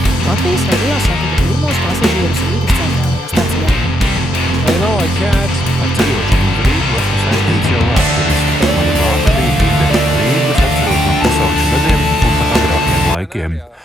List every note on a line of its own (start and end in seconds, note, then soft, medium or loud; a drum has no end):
0.04 0.21 F1 medium
0.04 0.19 F2 medium
0.04 0.19 C3 medium
0.04 kick medium
0.04 crash medium
0.20 0.38 F1 medium
0.20 0.35 F2 medium
0.20 0.36 C3 medium
0.20 snare soft
0.36 0.54 F1 medium
0.36 0.51 F2 medium
0.36 0.52 C3 medium
0.36 crash medium
0.53 0.70 F1 medium
0.53 0.69 F2 medium
0.53 0.69 C3 medium
0.69 1.02 G1 loud
0.69 1.02 G2 medium
0.69 1.02 D3 loud
0.69 1.03 G3 loud
0.69 snare loud
0.69 crash medium
1.03 1.35 D#2 medium
1.03 1.35 D#3 medium
1.03 1.36 A#3 loud
1.03 1.37 D#4 loud
1.03 kick loud
1.03 crash medium
1.35 1.69 F1 medium
1.35 1.62 F2 medium
1.35 1.63 C3 medium
1.35 kick medium
1.35 crash medium
1.68 1.86 F1 loud
1.68 1.85 F2 loud
1.68 1.85 C3 loud
1.68 crash medium
1.86 2.02 F1 medium
1.86 2.03 F2 medium
1.86 2.02 C3 medium
1.86 snare soft
2.02 2.18 D#2 loud
2.02 2.18 D#3 medium
2.02 2.19 A#3 loud
2.02 snare loud
2.02 crash medium
2.19 2.35 F1 medium
2.19 2.35 F2 medium
2.19 2.36 C3 medium
2.35 2.67 F1 medium
2.35 2.63 F2 medium
2.35 2.63 C3 medium
2.35 crash medium
2.68 2.82 F1 medium
2.68 2.84 F2 medium
2.68 2.85 C3 medium
2.68 kick loud
2.68 crash medium
2.83 3.15 F1 medium
2.83 3.13 F2 medium
2.83 3.13 C3 medium
2.88 snare soft
3.03 crash medium
3.33 3.48 F1 medium
3.33 3.50 F2 medium
3.33 3.50 C3 medium
3.33 crash medium
3.37 snare loud
3.49 3.66 F1 medium
3.49 3.68 F2 medium
3.49 3.67 C3 medium
3.67 3.82 A#1 loud
3.67 3.83 A#2 medium
3.67 3.84 F3 loud
3.67 kick loud
3.67 crash medium
3.83 3.99 F1 medium
3.83 4.02 F2 medium
3.83 3.99 C3 medium
4.00 4.15 C2 medium
4.00 4.16 C3 medium
4.00 4.17 G3 loud
4.00 kick loud
4.00 crash medium
4.16 4.32 F1 medium
4.16 4.33 F2 medium
4.16 4.33 C3 medium
4.32 4.48 F1 loud
4.32 4.48 F2 loud
4.32 4.49 C3 loud
4.32 crash medium
4.49 4.64 F1 medium
4.49 4.65 F2 medium
4.49 4.66 C3 medium
4.53 snare soft
4.65 4.81 F1 medium
4.65 4.82 F2 medium
4.65 4.82 C3 medium
4.65 snare loud
4.65 crash medium
4.81 4.98 F1 medium
4.81 4.98 F2 medium
4.81 4.98 C3 medium
4.99 5.15 F1 medium
4.99 5.15 F2 medium
4.99 5.15 C3 medium
4.99 crash medium
5.16 5.31 F1 medium
5.16 5.31 F2 medium
5.16 5.32 C3 medium
5.33 5.47 F1 medium
5.33 5.47 F2 medium
5.33 5.48 C3 medium
5.33 kick medium
5.33 crash medium
5.48 5.64 F1 medium
5.48 5.65 F2 medium
5.48 5.65 C3 medium
5.64 5.80 F1 medium
5.64 5.82 F2 medium
5.64 5.83 C3 medium
5.64 crash medium
5.81 5.97 F1 medium
5.81 5.98 F2 medium
5.81 5.99 C3 medium
5.98 6.29 G1 loud
5.98 6.29 G2 medium
5.98 6.30 D3 loud
5.98 6.31 G3 loud
5.98 snare loud
5.98 crash medium
6.30 6.62 G1 medium
6.30 6.63 G2 medium
6.30 6.63 D3 medium
6.30 6.64 G3 loud
6.30 kick loud
6.30 crash medium
6.64 6.79 F1 medium
6.64 6.80 F2 medium
6.64 6.79 C3 loud
6.64 kick loud
6.64 crash medium
6.80 6.95 C2 loud
6.80 6.96 C3 loud
6.80 6.96 G3 loud
6.96 7.28 G1 medium
6.96 7.28 G2 medium
6.96 7.28 D3 medium
6.96 7.29 G3 loud
6.96 crash medium
7.29 7.60 G1 loud
7.29 7.62 G2 loud
7.29 7.62 D3 medium
7.29 7.62 G3 medium
7.29 snare medium
7.48 high tom medium
7.64 7.94 F1 medium
7.64 7.95 F2 medium
7.64 7.95 C3 medium
7.64 7.96 F3 loud
7.64 mid tom medium
7.81 floor tom medium
7.96 8.20 D2 medium
7.96 8.97 D3 medium
7.96 9.58 F3 loud
7.96 8.96 A3 loud
7.96 8.94 D4 loud
7.96 kick loud
7.96 crash loud
8.29 8.52 D2 medium
8.29 open hi-hat medium
8.61 8.85 D2 loud
8.61 9.12 D5 medium
8.61 snare loud
8.61 open hi-hat medium
8.95 9.18 D2 medium
8.95 9.90 D3 medium
8.95 9.91 A3 medium
8.95 9.91 D4 medium
8.95 open hi-hat medium
9.12 9.26 C5 medium
9.26 9.51 C2 medium
9.26 9.90 F5 loud
9.26 kick loud
9.26 open hi-hat medium
9.59 9.83 D2 loud
9.59 9.91 D3 medium
9.59 9.91 F3 medium
9.59 9.91 A3 medium
9.59 9.90 D4 medium
9.59 kick medium
9.59 open hi-hat medium
9.90 10.15 D2 medium
9.90 10.55 D3 medium
9.90 10.56 F3 medium
9.90 10.56 A3 medium
9.90 10.55 D5 medium
9.90 snare loud
9.90 open hi-hat medium
9.95 10.57 D4 loud
10.25 10.48 C3 medium
10.25 snare soft
10.25 open hi-hat medium
10.55 10.82 D2 medium
10.55 11.54 D3 loud
10.55 12.20 F3 medium
10.55 11.55 A3 medium
10.55 10.90 F5 loud
10.55 kick loud
10.55 open hi-hat medium
10.60 11.55 D4 loud
10.87 11.14 D2 medium
10.87 11.21 G5 loud
10.91 open hi-hat medium
11.21 11.46 D2 loud
11.21 11.86 A5 loud
11.21 snare loud
11.21 open hi-hat medium
11.55 11.79 D2 loud
11.55 12.53 A3 medium
11.55 12.52 D4 loud
11.55 open hi-hat medium
11.60 12.53 D3 medium
11.87 12.13 D2 medium
11.87 12.52 A5 loud
11.87 kick loud
11.87 open hi-hat medium
12.22 12.46 D2 loud
12.22 12.53 D3 medium
12.22 12.53 F3 medium
12.22 12.53 A3 medium
12.22 12.52 D4 medium
12.22 kick medium
12.22 open hi-hat medium
12.53 12.78 D2 loud
12.53 13.15 D3 medium
12.53 13.15 F3 medium
12.53 13.15 A3 medium
12.53 13.15 A5 loud
12.53 snare loud
12.53 open hi-hat medium
12.57 13.15 D4 medium
12.87 13.10 B1 medium
12.87 open hi-hat medium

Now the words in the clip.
Latvijas radio satika pirmos pasažierus Rīgas centrālajā stacijā. Ar ceļošanu uz Rīgu esmu saistīts jau vēsturiski. Mana māte bija gide. Rīgu es atceros no pusauģu gadiem un pat agrākiem laikiem.